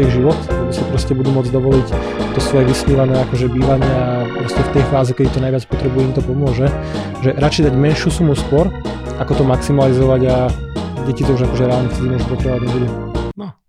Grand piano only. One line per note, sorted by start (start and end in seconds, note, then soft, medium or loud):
0.02 0.33 C4 medium
0.02 0.33 F4 medium
0.02 0.33 A4 medium
0.02 0.33 D#5 medium
0.49 1.05 C4 medium
0.49 1.05 F4 medium
0.49 1.05 A4 medium
0.49 1.06 C5 medium
1.71 1.83 C4 medium
1.71 1.83 F4 medium
1.71 1.84 A4 medium
1.71 1.84 C5 medium
1.90 2.63 A#2 medium
1.90 2.22 B3 medium
1.90 2.22 G#4 medium
1.90 2.22 A#4 medium
1.90 2.22 D5 medium
2.38 2.94 B3 medium
2.38 2.95 G#4 medium
2.38 2.95 A#4 medium
2.38 2.46 C#5 medium
2.46 2.98 D5 medium
3.60 3.73 B3 medium
3.60 3.73 G#4 medium
3.60 3.73 A#4 medium
3.60 3.73 F5 medium
3.81 4.00 D#3 loud
3.81 4.00 D#4 medium
3.81 4.00 F#4 loud
3.81 4.00 C#5 medium
3.81 4.01 F5 medium
4.55 4.70 D#4 loud
4.55 4.70 F#4 medium
4.55 4.70 C#5 medium
4.55 4.71 F5 loud
4.75 4.94 D#4 medium
4.75 4.94 F#4 medium
4.75 4.95 C#5 loud
4.75 4.95 F5 loud
5.70 6.42 D#3 medium
5.70 6.27 C#4 medium
5.70 6.27 F#4 medium
5.70 6.27 A#4 medium
5.70 5.79 C#5 medium
5.78 6.30 D#5 medium
6.65 7.38 D#3 medium
6.65 7.06 C#4 medium
6.65 7.06 G4 medium
6.65 7.06 A#4 medium
6.65 6.74 C#5 medium
6.73 7.09 D#5 medium
7.13 7.40 G5 soft
7.13 7.40 C#6 medium
7.42 7.88 F5 soft
7.42 7.87 A#5 medium
7.61 8.33 G#2 medium
7.61 7.68 A#3 medium
7.61 8.18 F#4 medium
7.61 8.18 G#4 medium
7.61 8.18 D#5 medium
7.67 8.20 B3 medium
9.05 9.21 B3 medium
9.05 9.21 F#4 medium
9.05 9.21 G#4 medium
9.05 9.22 D#5 medium
9.32 9.44 B3 medium
9.32 9.45 F#4 medium
9.32 9.45 G#4 medium
9.32 9.45 D#5 medium
9.52 10.24 D#3 medium
9.52 10.09 A#3 medium
9.52 10.09 D#4 medium
9.52 10.09 F#4 medium
9.52 10.09 C#5 medium
10.96 11.12 A#3 medium
10.96 11.12 D#4 medium
10.96 11.12 F#4 medium
10.96 11.13 A#4 medium
11.23 11.35 A#3 medium
11.23 11.35 D#4 medium
11.23 11.35 F#4 medium
11.23 11.36 C#5 medium
11.43 12.15 A#2 medium
11.43 12.00 G#3 medium
11.43 12.00 D4 medium
11.43 12.00 F4 medium
11.43 12.00 A#4 medium
12.86 13.03 G#3 medium
12.86 13.03 D4 soft
12.86 13.03 F4 medium
12.86 13.03 A#4 medium
13.14 13.26 G#3 medium
13.14 13.26 D4 medium
13.14 13.27 F4 medium
13.14 13.27 A#4 medium